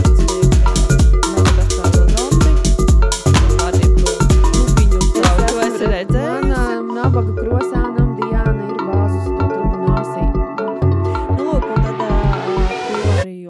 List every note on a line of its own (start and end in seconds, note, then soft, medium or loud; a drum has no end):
0.00 5.72 E5 medium
0.05 0.11 F#4 medium
0.05 kick loud
0.05 cowbell medium
0.05 cabasa medium
0.05 shaker medium
0.19 0.25 F#1 loud
0.19 0.23 E4 medium
0.19 snare soft
0.28 0.34 F#4 medium
0.28 open hi-hat medium
0.28 low woodblock medium
0.28 shaker medium
0.42 0.49 F#1 loud
0.42 mid tom medium
0.42 cabasa soft
0.52 kick loud
0.52 snare loud
0.52 cabasa medium
0.52 shaker medium
0.66 0.70 F#4 medium
0.66 snare medium
0.66 cowbell medium
0.66 low woodblock medium
0.76 0.85 F#1 medium
0.76 open hi-hat medium
0.76 shaker medium
0.90 0.96 F#1 medium
0.90 0.94 A4 medium
0.90 mid tom medium
0.90 cabasa soft
0.99 kick loud
0.99 open hi-hat soft
0.99 cabasa medium
0.99 shaker loud
1.13 1.17 F#4 medium
1.23 1.29 E4 medium
1.23 open hi-hat medium
1.23 cowbell medium
1.23 low woodblock medium
1.23 shaker medium
1.37 1.72 F#2 loud
1.37 1.41 F#4 medium
1.37 snare soft
1.37 cabasa soft
1.46 kick loud
1.46 snare loud
1.46 clap loud
1.46 cabasa medium
1.46 shaker medium
1.61 cabasa soft
1.70 1.79 A1 medium
1.70 1.76 F#4 medium
1.70 open hi-hat medium
1.70 shaker medium
1.84 1.90 F#2 loud
1.84 snare soft
1.84 cowbell medium
1.84 cabasa soft
1.93 2.00 A4 medium
1.93 kick loud
1.93 cabasa medium
1.93 shaker medium
2.08 2.14 F#1 loud
2.08 snare medium
2.17 2.23 F#4 medium
2.17 open hi-hat medium
2.17 shaker medium
2.31 2.38 F#1 loud
2.31 2.36 E4 medium
2.31 mid tom medium
2.31 cabasa soft
2.41 2.47 F#4 medium
2.41 kick loud
2.41 snare loud
2.41 cowbell medium
2.41 cabasa medium
2.41 shaker medium
2.55 snare soft
2.65 2.74 F#1 loud
2.65 open hi-hat medium
2.65 shaker medium
2.79 2.85 F#1 loud
2.79 2.83 F#4 medium
2.79 cabasa soft
2.88 kick loud
2.88 cabasa medium
2.88 shaker medium
3.02 3.06 A4 medium
3.02 cowbell medium
3.12 open hi-hat loud
3.12 low woodblock medium
3.12 shaker medium
3.26 3.61 F#2 loud
3.26 3.30 F#4 medium
3.26 snare medium
3.26 mid tom medium
3.26 cabasa soft
3.35 3.42 E4 medium
3.35 kick loud
3.35 snare loud
3.35 clap loud
3.35 cabasa medium
3.35 shaker medium
3.50 3.54 F#4 medium
3.50 cabasa soft
3.59 3.68 A1 medium
3.59 snare soft
3.59 open hi-hat medium
3.59 cowbell medium
3.59 shaker medium
3.73 3.79 F#2 loud
3.73 snare medium
3.73 cabasa soft
3.83 3.89 F#4 medium
3.83 kick loud
3.83 cabasa medium
3.83 shaker medium
3.97 4.03 F#1 loud
3.97 snare medium
4.06 4.12 A4 medium
4.06 open hi-hat medium
4.06 low woodblock medium
4.06 shaker medium
4.20 4.27 F#1 loud
4.20 mid tom medium
4.20 cowbell medium
4.20 cabasa soft
4.30 4.36 F#4 medium
4.30 kick loud
4.30 snare loud
4.30 cabasa medium
4.30 shaker medium
4.44 4.48 E4 medium
4.44 snare medium
4.44 cabasa soft
4.44 low woodblock medium
4.53 4.63 F#1 loud
4.53 4.60 F#4 medium
4.53 open hi-hat medium
4.53 shaker medium
4.68 4.74 F#1 medium
4.68 mid tom medium
4.68 cabasa soft
4.77 kick loud
4.77 open hi-hat soft
4.77 cowbell medium
4.77 cabasa medium
4.77 shaker loud
4.91 4.95 F#4 medium
4.91 cabasa soft
5.01 5.10 F#1 medium
5.01 open hi-hat medium
5.01 low woodblock medium
5.01 shaker medium
5.14 5.19 E4 medium
5.14 snare soft
5.14 cabasa soft
5.24 kick loud
5.24 snare loud
5.24 clap loud
5.24 cabasa medium
5.24 shaker medium
5.38 5.45 F#1 loud
5.38 5.41 E4 medium
5.38 cross-stick soft
5.38 snare soft
5.38 cowbell medium
5.38 cabasa soft
5.48 cross-stick medium
5.48 open hi-hat medium
5.48 shaker medium
5.62 5.66 F#4 loud
5.62 cross-stick medium
5.62 cabasa soft
5.62 low woodblock medium
5.72 13.25 C#4 medium
5.72 5.78 F#4 medium
5.86 5.92 F#1 medium
5.86 cowbell medium
6.02 13.25 F#4 medium
6.02 13.25 E5 medium
6.09 6.16 F#1 loud
6.09 6.14 F#4 medium
6.09 mid tom medium
6.33 6.37 A4 medium
6.33 13.25 A5 medium
6.43 6.52 F#1 medium
6.43 cowbell medium
6.57 6.63 F#1 medium
6.57 6.61 F#4 medium
6.66 6.72 E4 medium
6.80 6.84 F#4 medium
6.90 low woodblock medium
7.04 7.39 F#2 loud
7.04 mid tom medium
7.04 cowbell medium
7.14 7.20 F#4 medium
7.37 7.46 A1 medium
7.37 7.43 A4 medium
7.51 7.57 F#2 medium
7.61 7.67 F#4 medium
7.61 cowbell medium
7.75 7.81 F#1 medium
7.75 7.79 E4 medium
7.84 7.90 F#4 medium
7.84 low woodblock medium
7.98 8.05 F#1 loud
7.98 mid tom medium
8.22 8.26 F#4 medium
8.22 cowbell medium
8.22 low woodblock medium
8.32 8.41 F#1 medium
8.46 8.52 F#1 medium
8.46 8.50 A4 medium
8.46 mid tom medium
8.69 8.73 F#4 medium
8.79 8.85 E4 medium
8.79 cowbell medium
8.79 low woodblock soft
8.93 9.28 F#2 medium
8.93 8.97 F#4 medium
9.26 9.35 A1 medium
9.26 9.32 F#4 medium
9.40 9.46 F#2 medium
9.40 cowbell medium
9.50 9.56 A4 medium
9.50 riser medium
9.64 9.70 F#1 loud
9.73 9.79 F#4 medium
9.87 9.94 F#1 loud
9.87 9.92 E4 medium
9.87 mid tom medium
9.97 10.03 F#4 medium
9.97 cowbell medium
10.21 10.30 F#1 medium
10.35 10.41 F#1 medium
10.35 10.39 F#4 medium
10.58 10.62 A4 medium
10.58 cowbell medium
10.68 low woodblock medium
10.82 11.17 F#2 medium
10.82 10.86 F#4 medium
10.82 mid tom medium
10.92 10.97 E4 medium
11.05 11.10 F#4 medium
11.15 11.24 A1 medium
11.15 cowbell medium
11.29 11.35 F#2 medium
11.39 11.45 F#4 medium
11.53 11.59 F#1 medium
11.62 11.68 A4 medium
11.62 low woodblock medium
11.76 11.83 F#1 loud
11.76 mid tom medium
11.76 cowbell medium
11.86 11.92 F#4 medium
12.00 12.04 E4 medium
12.00 low woodblock medium
12.10 12.19 F#1 medium
12.10 12.15 F#4 medium
12.23 12.30 F#1 medium
12.23 mid tom medium
12.33 cowbell medium
12.47 12.51 F#4 medium
12.57 12.66 F#1 medium
12.57 low woodblock medium
12.71 12.77 F#5 loud
12.94 12.99 G#4 medium
12.94 cowbell medium
13.04 13.21 F#2 medium
13.18 13.22 C#5 medium